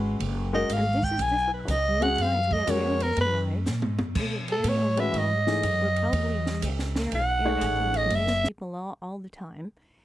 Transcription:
Already playing: G#1 G#3 C#4 F#4 B4
0.19 F#1, ride
0.53 G#3 C#4 F#4 A#4 D#5
0.69 G#1 F5, hi-hat pedal, ride
1.03 G5, kick
1.18 B1 G#5, ride
1.54 B4
1.67 C#2 D#5, hi-hat pedal, ride
2.01 G#3 C#4 F#4 G#4 F#5, ride
2.17 F#2 F5, ride
2.51 D#5, kick
2.66 F2 G#3 C#4 F#4 A#4 C#5, hi-hat pedal, ride
3.00 A#4, ride
3.17 F#2 B4, ride
3.66 A#2, snare, hi-hat pedal
3.82 G#2, high tom
3.98 F#2, high tom
4.15 B2, kick, crash
4.48 A4, ride
4.64 A2, hi-hat pedal, ride
4.68 C#5
4.97 G#3 C#4 F#4 B4 E5, ride
5.13 G#2, ride
5.18 D#5
5.47 E3 A3 D#4 G#4, snare
5.63 F#2, hi-hat pedal, ride
5.96 ride
6.12 E2, ride
6.46 snare
6.62 C#2, hi-hat pedal, ride
6.79 snare
6.96 snare
7.11 B1 F#5, ride
7.45 A3 D#4 G#4 C#5
7.61 A1, hi-hat pedal, ride
7.94 D#5, ride
8.10 F#1, ride
8.15 E5
8.27 snare
8.44 snare

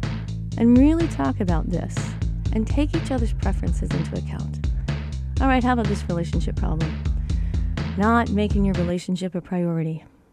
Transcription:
0.03 A1, snare, closed hi-hat
0.28 A1, closed hi-hat
0.52 A1, closed hi-hat
0.76 G1, kick, closed hi-hat
1.00 A1, snare, closed hi-hat
1.25 G1, closed hi-hat
1.48 A1, kick, closed hi-hat
1.73 A1, closed hi-hat
1.97 A1, snare, closed hi-hat
2.22 A1, kick, closed hi-hat
2.45 A1, kick, closed hi-hat
2.70 G1, kick, closed hi-hat
2.93 A1, snare, closed hi-hat
3.18 C2, kick, closed hi-hat
3.43 D2, kick, closed hi-hat
3.67 D2, kick, closed hi-hat
3.91 D2, snare, closed hi-hat
4.15 D2, closed hi-hat
4.39 D2, closed hi-hat
4.64 C2, kick, closed hi-hat
4.88 D2, snare, closed hi-hat
5.12 C2, closed hi-hat
5.37 D2, kick, closed hi-hat
5.61 D2, closed hi-hat
5.85 D2, snare, closed hi-hat
6.09 D2, closed hi-hat
6.33 D2, kick, closed hi-hat
6.57 C2, kick, closed hi-hat
6.80 D2, snare, closed hi-hat
7.05 D2, kick, closed hi-hat
7.30 E2, kick, closed hi-hat
7.54 E2, kick, closed hi-hat
7.77 E2, snare, closed hi-hat
8.02 E2, closed hi-hat
8.26 E2, closed hi-hat
8.50 D2, kick, closed hi-hat
8.74 E2, snare, closed hi-hat

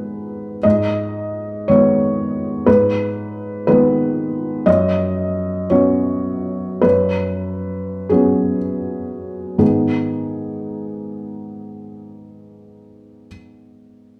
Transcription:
Already playing: G#2 D#3 G#3 B3 G#4 B4
0.63 G#2 D#5
1.68 D#3 G#3 B3 C#5
2.66 G#2 B4
3.67 D#3 G#3 B3 B4
4.66 F#2 D#5
5.70 F#3 B3 C#4 C#5
6.82 F#2 B4
8.09 F#3 B3 C#4 G#4
9.58 G#2 D#3 B3 D#4 G#4

